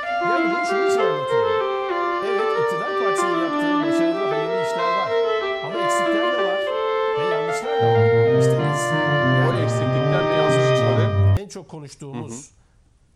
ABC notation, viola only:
X:1
M:12/8
L:1/16
Q:3/8=63
K:Bb
V:1 name="Viola"
z F =E F G2 A2 B A G2 F2 G A B2 G2 F E D2 | =E2 G A B2 c2 B A G2 F2 E F G2 A6 | B6 F6 G12 |]